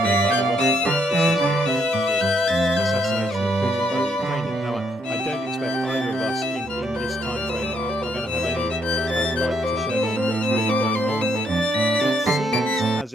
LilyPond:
<<
  \new Staff \with { instrumentName = "Violin" } { \time 6/8 \key c \major \tempo 4. = 74 b'''8 g'''8 e'''8 f'''8 e'''8 d'''8 | e'''8 d'''16 e'''16 g'''8 a'''8 g'''8 f'''8 | b''2~ b''8 r8 | e'''8 d'''16 e'''16 g'''8 a'''8 g'''8 e'''8 |
f'''8 g'''8 f'''8 e'''8 d'''8 f'''8 | e'''8 d'''16 e'''16 g'''8 a'''8 g'''8 d'''8 | e'''8 f'''8 e'''8 d'''8 c'''8 e'''8 | a'''8 b'''8 a'''8 c''''8 d''''16 b'''16 a'''8 | }
  \new Staff \with { instrumentName = "Violin" } { \time 6/8 \key c \major f''4. d''4. | e''2. | d''2~ d''8 r8 | e''16 g''16 e''16 g''16 e''16 g''16 e''16 g''16 e''16 g''16 e''16 g''16 |
b'16 d''16 b'16 d''16 b'16 d''16 b'16 d''16 b'16 d''16 b'16 d''16 | c''16 e''16 c''16 e''16 c''16 e''16 c''16 e''16 c''16 e''16 c''16 e''16 | c''16 a'16 c''16 a'16 c''16 a'16 c''16 a'16 c''16 a'16 c''16 a'16 | d''4. a'4. | }
  \new Staff \with { instrumentName = "Viola" } { \time 6/8 \key c \major d''4. b'4.~ | b'4. c''4. | b'2~ b'16 r8. | e'16 g'16 e'16 g'16 e'16 g'16 e'16 g'16 e'16 g'16 e'16 g'16 |
f'16 g'16 f'16 g'16 f'16 g'16 f'16 g'16 f'16 g'16 f'16 g'16 | e'16 g'16 e'16 g'16 e'16 g'16 e'16 g'16 e'16 g'16 e'16 g'16 | c'16 e'16 c'16 e'16 c'16 e'16 c'16 e'16 c'16 e'16 c'16 e'16 | d'4. c'4. | }
  \new Staff \with { instrumentName = "Cello" } { \clef bass \time 6/8 \key c \major g,8 b,8 c8 d8 e8 d8 | c8 a,8 g,8 f,8 g,8 a,8 | g,8 b,8 c8 d8 b,8 a,8 | c2. |
d,2. | e,2. | a,2. | f,8 a,8 c8 d8 b,8 a,8 | }
>>